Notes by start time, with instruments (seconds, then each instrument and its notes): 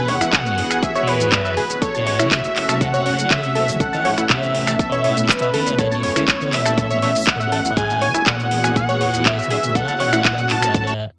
Already playing: analog synth pad E3 B3 F#4 G#4
0.08 detuned saw bass E2, synth pluck C#5 C#6, analog synth lead F#5, open hi-hat
0.21 detuned saw bass E1, synth pluck E4 E5, finger snap, closed hi-hat, shaker
0.33 kick, clap, closed hi-hat, shaker
0.46 detuned saw bass E1, shaker
0.58 detuned saw bass E1, open hi-hat
0.71 detuned saw bass E1, synth pluck G#5 G#6, finger snap, closed hi-hat, shaker
0.83 synth pluck G#4 G#5, analog synth lead E5, kick, closed hi-hat, shaker
0.95 detuned saw bass E1, synth pluck C#5 C#6, closed hi-hat, shaker
1.07 detuned saw bass E2, analog synth lead B4, synth pluck C#5 C#6, open hi-hat
1.20 detuned saw bass E2, closed hi-hat, shaker
1.32 kick, clap, closed hi-hat, shaker
1.45 synth pluck E5 E6, shaker
1.57 detuned saw bass D1, synth pluck G#4 G#5, open hi-hat
1.70 detuned saw bass D1, closed hi-hat, shaker
1.82 analog synth pad A3 C#4 F#4, synth pluck A4 A5, analog synth lead C#5, kick, closed hi-hat, shaker
1.95 detuned saw bass F#1, synth pluck A5 A6, closed hi-hat, shaker
2.07 detuned saw bass A1, synth pluck C#5 C#6, open hi-hat
2.19 detuned saw bass A1, synth pluck E4 E5, finger snap, closed hi-hat, shaker
2.31 analog synth lead E5, kick, clap, closed hi-hat, shaker
2.44 detuned saw bass F#1, closed hi-hat, shaker
2.56 detuned saw bass F#1, clap, open hi-hat
2.69 detuned saw bass F#1, synth pluck A5 A6, finger snap, closed hi-hat, shaker
2.81 synth pluck A4 A5, analog synth lead F#5, kick, closed hi-hat, shaker
2.94 detuned saw bass F#1, synth pluck C#5 C#6, closed hi-hat, shaker
3.06 detuned saw bass F#1, synth pluck C#5 C#6, open hi-hat
3.19 detuned saw bass F#1, closed hi-hat, shaker
3.31 analog synth lead E5, kick, clap, closed hi-hat, shaker
3.43 synth pluck E5 E6, closed hi-hat, shaker
3.55 detuned saw bass F#1, synth pluck A4 A5, open hi-hat
3.68 detuned saw bass F#1, closed hi-hat, shaker
3.80 analog synth pad B3, synth pluck A4 A5, analog synth lead F#5, kick, closed hi-hat, shaker
3.93 detuned saw bass A1, synth pluck A5 A6, shaker
4.05 detuned saw bass A2, synth pluck C#5 C#6, open hi-hat
4.18 detuned saw bass A1, synth pluck E4 E5, finger snap, closed hi-hat, shaker
4.30 analog synth lead E5, kick, clap, closed hi-hat, shaker
4.42 detuned saw bass A1, shaker
4.54 detuned saw bass A1, open hi-hat
4.67 detuned saw bass A1, synth pluck A5 A6, finger snap, closed hi-hat, shaker
4.79 synth pluck A4 A5, analog synth lead E5, kick, closed hi-hat, shaker
4.92 detuned saw bass A1, synth pluck C#5 C#6, closed hi-hat, shaker
5.04 detuned saw bass A2, synth pluck C#5 C#6, open hi-hat
5.17 detuned saw bass A2, closed hi-hat, shaker
5.29 analog synth lead B4, kick, clap, closed hi-hat, shaker
5.42 synth pluck E5 E6, shaker
5.54 detuned saw bass E1, synth pluck A4 A5, open hi-hat
5.66 detuned saw bass E1, closed hi-hat, shaker
5.78 synth pluck A4 A5, analog synth lead C#5, kick, closed hi-hat, shaker
5.91 detuned saw bass C#2, synth pluck A5 A6, shaker
6.03 detuned saw bass C#2, synth pluck C#5 C#6, open hi-hat
6.16 detuned saw bass C#2, synth pluck E4 E5, finger snap, closed hi-hat, shaker
6.28 kick, clap, closed hi-hat, shaker
6.41 detuned saw bass A1, shaker
6.53 detuned saw bass A1, analog synth lead E5, clap, open hi-hat
6.66 detuned saw bass A1, synth pluck A5 A6, finger snap, closed hi-hat, shaker
6.78 synth pluck A4 A5, kick, closed hi-hat, shaker
6.90 detuned saw bass A1, synth pluck C#5 C#6, closed hi-hat, shaker
7.02 detuned saw bass A1, synth pluck C#5 C#6, open hi-hat
7.15 detuned saw bass A1, closed hi-hat, shaker
7.27 analog synth lead F#5, kick, clap, closed hi-hat, shaker
7.40 synth pluck E5 E6, shaker
7.52 detuned saw bass A1, synth pluck A4 A5, open hi-hat
7.65 detuned saw bass A1, closed hi-hat, shaker
7.77 analog synth pad E3 B3 F#4 G#4, synth pluck G#4 G#5, analog synth lead G#5, kick, closed hi-hat, shaker
7.90 detuned saw bass E1, synth pluck G#5 G#6, shaker
8.02 detuned saw bass E2, synth pluck C#5 C#6, open hi-hat
8.14 detuned saw bass E1, synth pluck E4 E5, finger snap, closed hi-hat, shaker
8.26 analog synth lead F#5, kick, clap, closed hi-hat, shaker
8.39 detuned saw bass E1, shaker
8.51 detuned saw bass E1, open hi-hat
8.64 detuned saw bass E1, synth pluck G#5 G#6, finger snap, closed hi-hat, shaker
8.76 synth pluck G#4 G#5, analog synth lead F#5, kick, closed hi-hat, shaker
8.89 detuned saw bass E1, synth pluck C#5 C#6, closed hi-hat, shaker
9.01 detuned saw bass E2, synth pluck C#5 C#6, open hi-hat
9.14 detuned saw bass E2, closed hi-hat, shaker
9.26 analog synth lead E5, kick, clap, closed hi-hat, shaker
9.38 synth pluck E5 E6, shaker
9.50 detuned saw bass D1, synth pluck G#4 G#5, open hi-hat
9.63 detuned saw bass D1, closed hi-hat, shaker
9.75 analog synth pad A3 C#4 F#4, synth pluck A4 A5, analog synth lead F#5, kick, closed hi-hat, shaker
9.88 detuned saw bass F#1, synth pluck A5 A6, closed hi-hat, shaker
10.00 detuned saw bass A1, synth pluck C#5 C#6, open hi-hat
10.13 detuned saw bass A1, synth pluck E4 E5, finger snap, closed hi-hat, shaker
10.25 kick, clap, closed hi-hat, shaker
10.38 detuned saw bass F#1, shaker
10.50 detuned saw bass F#1, analog synth lead A5, clap, open hi-hat
10.62 detuned saw bass F#1, synth pluck A5 A6, finger snap, closed hi-hat, shaker
10.74 synth pluck A4 A5, kick, closed hi-hat, shaker
10.87 detuned saw bass F#1, synth pluck C#5 C#6, closed hi-hat, shaker